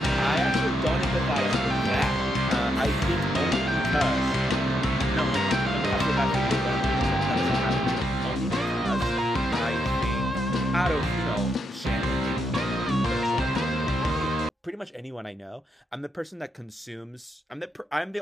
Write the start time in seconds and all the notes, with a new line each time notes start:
0.03 C2 C3 G3 D#5 G5, kick, ride
0.22 D#5 G5
0.37 C2 C3 G3 G5, ride
0.53 C2 C3 A3, snare, ride
0.86 C2 C3 A3, kick, ride
1.03 C2 C3 A#3, kick, ride
1.36 G2 C3 A#3 D#5, ride
1.52 C2 C3 A3 F5, snare, ride
1.70 G5
1.85 G2 C3 A3, ride
1.94 kick
2.02 C2 C3 G3 C6, kick, ride
2.21 C6
2.35 C2 C3 G3, ride
2.51 C2 C3 A3, snare, ride
2.85 C2 C3 A3, kick, ride
3.01 G1 C3 A#3, kick, ride
3.35 F2 C3 A#3 D#5, ride
3.51 C2 C3 A3 F5, snare, ride
3.68 G5
3.84 A#1 C3 A3, ride
3.93 kick
4.01 C2 C3 G3 C6, kick, ride
4.18 C6
4.34 C2 C3 G3, ride
4.50 C2 C3 A3, snare, ride
4.83 C2 C3 A3, kick, ride
5.00 C2 C3 A#3, kick, ride
5.19 C6
5.34 G2 C3 A#3 A#5, ride
5.50 C2 C3 A3 G5, snare, ride
5.67 F5
5.83 G2 C3 A3 D#5, ride
5.93 kick
5.99 C2 C3 G3 C5, kick, ride
6.17 A#4
6.33 C2 C3 G3 G4, ride
6.49 C2 C3 A3 G4, snare, ride
6.83 C2 C3 A3, kick, ride
6.99 G1 C3 A#3, kick, snare
7.20 snare
7.33 F2 C3 A#3, snare
7.44 snare
7.49 C2 C3 A3, snare
7.70 snare
7.83 A#1 C3 A3, snare
7.95 snare
8.00 C2 C3 G3 C4, kick, open hi-hat
8.20 snare
8.33 C2 C3 G3, open hi-hat
8.50 A#1 A#2 F3 A#3 D#5, snare, open hi-hat
8.84 C2 C3 G3, open hi-hat
9.00 A#2 A#3 F4 A#4 C5, kick, open hi-hat
9.19 A#4
9.35 C2 C3 G3 C4 C5, kick, open hi-hat
9.51 D#2 D#3 A#3 D#4 C5, snare, open hi-hat
9.85 C2 C3 G3 C4, kick, open hi-hat
10.02 C2 C3 G3, kick, open hi-hat
10.35 C2 C3 G3, open hi-hat
10.52 C2 C3 G3, snare, open hi-hat
10.85 D#2 D#3 A#3 D#4, kick, open hi-hat
11.01 A#1 A#2 F3 A#3, kick, open hi-hat
11.35 C2 C3 G3, open hi-hat
11.54 snare, open hi-hat
11.86 C2 C3 G3 C4, kick, open hi-hat
12.02 C2 C3 G3 C4, kick, open hi-hat
12.22 snare
12.37 C2 C3 G3, open hi-hat
12.53 A#1 A#2 F3 A#3 D#5, snare, open hi-hat
12.86 C2 C3 G3, open hi-hat
13.04 A#2 A#3 F4 A#4 C5, kick, open hi-hat
13.23 A#4
13.38 C2 C3 G3 C4 C5, kick, open hi-hat
13.54 D#2 D#3 A#3 D#4 C5, snare, open hi-hat
13.88 C2 C3 G3 C4, kick, open hi-hat
14.04 D#2 D#3 A#3 D#4, kick, open hi-hat
14.39 open hi-hat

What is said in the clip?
I actually don't empathize with that. Uh, I think only because. No, like, I mean, I feel bad for you. What I mean is that that doesn't happen to me only because I think out of, you know, Shannon and you and even the rest of our friend group, really pretty much anyone I know, I'm the person that consumes, I'm the, per, I'm the